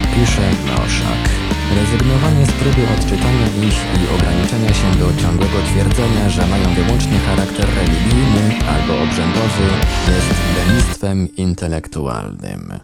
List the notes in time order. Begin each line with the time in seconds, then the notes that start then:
Already playing: A#1 A#2 F3 A#3
0.04 C4, kick, open hi-hat
0.28 C#2 C#3 G#3 A#3 C#4, kick, open hi-hat
0.53 D4, muted distorted electric guitar stroke, snare, open hi-hat
0.77 A#1 A#2 F3 A#3, kick, open hi-hat
1.02 open hi-hat
1.26 G1 G2 D3 G3, kick, open hi-hat
1.51 D2 D3 A3 D4 D#4, snare, open hi-hat
1.76 D4, open hi-hat
2.00 G1 G2 D3 G3, kick, open hi-hat
2.24 G1 G2 D3 A#3, snare, open hi-hat
2.48 C2 C3 G3 C4, snare, open hi-hat
2.58 A3
2.72 A#1 A#2 F3 A#3 C4, kick, open hi-hat
2.96 G1 G2 D3, kick, open hi-hat
3.22 C2 C3 G3 C4 D4, open hi-hat
3.46 muted overdriven electric guitar stroke, muted distorted electric guitar stroke, snare, open hi-hat
3.71 A#1 A#2 F3 A#3, kick, open hi-hat
3.95 C4, kick, open hi-hat
4.17 C#2 C#3 G#3 A#3 C#4, kick, open hi-hat
4.43 D4, muted overdriven electric guitar stroke, muted distorted electric guitar stroke, muted picked electric bass stroke, snare, open hi-hat
4.68 G1 G2 D3 G3, kick, open hi-hat
4.93 G1 G2 D3, kick, open hi-hat
5.18 G1 G2 D3, open hi-hat
5.41 D2 D3 A3 D4 D#4, snare, open hi-hat
5.67 G1 G2 D3 D4, open hi-hat
5.79 snare
5.91 G1 G2 D3 G3, kick, open hi-hat
6.16 G1 G2 D3 A#3, open hi-hat
6.41 C2 C3 G3 C4, snare, open hi-hat
6.62 A#1 A#2 C4, kick, open hi-hat
6.66 A#2 F3 A#3
6.89 G1 G2 D3, kick, open hi-hat
7.13 C2 C3 G3 C4 D4, open hi-hat
7.37 muted overdriven electric guitar stroke, muted distorted electric guitar stroke, snare, open hi-hat
7.62 A#1 A#2 F3 A#3, kick, open hi-hat
7.86 A#3, kick, open hi-hat
8.11 C#2 C#3 G#3 C4 C#4, kick, snare, open hi-hat
8.36 A#3, muted overdriven electric guitar stroke, muted picked electric bass stroke, muted distorted electric guitar stroke, snare, open hi-hat
8.60 A#1 A#2 F3 A#3, kick, open hi-hat
9.10 G2 D3 G3
9.34 D3 A3 D4, snare
9.46 high tom
9.59 mid tom
9.69 floor tom
9.82 F1 F2 C3 F3, kick, crash
10.06 C2 C5, kick, open hi-hat
10.19 D5
10.31 F1, snare, open hi-hat
10.56 F1, open hi-hat
10.69 C5
10.80 F1 G4, kick, open hi-hat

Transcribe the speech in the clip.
Pisze Marszak. Rezygnowanie z próby odczytania ich i ograniczenia się do ciągłego twierdzenia, że mają wyłącznie charakter religijny albo obrzędowy, jest lenistwem intelektualnym.